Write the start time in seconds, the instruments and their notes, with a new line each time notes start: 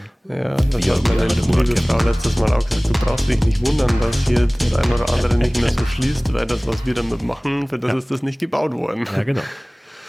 0.58 analog synth bass E2, kick, closed hi-hat, shaker
0.72 closed hi-hat, shaker
0.82 analog synth bass E1, open hi-hat, shaker
0.95 analog synth bass E1, shaker
1.06 analog synth bass E2, kick, clap, closed hi-hat, shaker
1.19 closed hi-hat, shaker
1.29 analog synth bass E1, open hi-hat, shaker
1.42 analog synth bass E1, shaker
1.53 analog synth bass E2, kick, closed hi-hat, shaker
1.66 closed hi-hat, shaker
1.76 analog synth bass E1, open hi-hat, shaker
1.90 analog synth bass E1, closed hi-hat, shaker
2.00 analog synth bass E2, kick, clap, closed hi-hat, shaker
2.13 closed hi-hat, shaker
2.24 analog synth bass E1, open hi-hat, shaker
2.37 analog synth bass E1, closed hi-hat, shaker
2.47 analog synth bass A2, kick, closed hi-hat, shaker
2.61 closed hi-hat, shaker
2.71 analog synth bass A1, open hi-hat, shaker
2.84 analog synth bass A1, shaker
2.95 analog synth bass A2, kick, clap, closed hi-hat, shaker
3.08 closed hi-hat, shaker
3.18 analog synth bass F#1, open hi-hat, shaker
3.31 analog synth bass F#1, shaker
3.42 analog synth bass F#2, kick, closed hi-hat, shaker
3.55 closed hi-hat, shaker
3.65 analog synth bass F#1, open hi-hat, shaker
3.79 analog synth bass F#1, closed hi-hat, shaker
3.89 analog synth bass F#2, kick, clap, closed hi-hat, shaker
4.02 clap, closed hi-hat, shaker
4.13 analog synth bass F#1, open hi-hat, shaker
4.26 analog synth bass F#1, closed hi-hat, shaker
4.36 analog synth bass E2, kick, closed hi-hat, shaker
4.50 closed hi-hat, shaker
4.60 analog synth bass E1, open hi-hat, shaker
4.73 analog synth bass E1, shaker
4.84 analog synth bass E2, kick, clap, closed hi-hat, shaker
4.97 closed hi-hat, shaker
5.07 analog synth bass E1, open hi-hat, shaker
5.21 analog synth bass E1, shaker
5.31 analog synth bass E2, kick, closed hi-hat, shaker
5.44 closed hi-hat, shaker
5.55 analog synth bass E1, open hi-hat, shaker
5.68 analog synth bass E1, closed hi-hat, shaker
5.78 analog synth bass E2, kick, clap, closed hi-hat, shaker
5.91 closed hi-hat, shaker
6.02 analog synth bass E1, open hi-hat, shaker
6.15 analog synth bass E1, closed hi-hat, shaker
6.25 analog synth bass A2, kick, closed hi-hat, shaker
6.39 closed hi-hat, shaker
6.49 analog synth bass A1, open hi-hat, shaker
6.62 analog synth bass A1, shaker
6.73 analog synth bass A2, kick, clap, closed hi-hat, shaker
6.86 closed hi-hat, shaker
6.96 analog synth bass F#1, open hi-hat, shaker
7.09 analog synth bass F#1, shaker
7.20 analog synth bass F#2, kick, closed hi-hat, shaker
7.33 closed hi-hat, shaker
7.44 analog synth bass F#1, open hi-hat, shaker
7.57 analog synth bass F#1, closed hi-hat, shaker
7.67 kick, clap, closed hi-hat, shaker
7.80 clap, closed hi-hat, shaker
7.91 analog synth bass F#1, open hi-hat, shaker
8.04 analog synth bass F#1, closed hi-hat, shaker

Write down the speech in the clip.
äh, ja, das hat meine liebe Frau sind. letztes Mal auch gesagt, du brauchst dich nicht wundern, dass hier das eine oder andere nicht mehr so schließt, weil das, was wir damit machen, für das ja. ist das nicht gebaut worden. Ja, genau.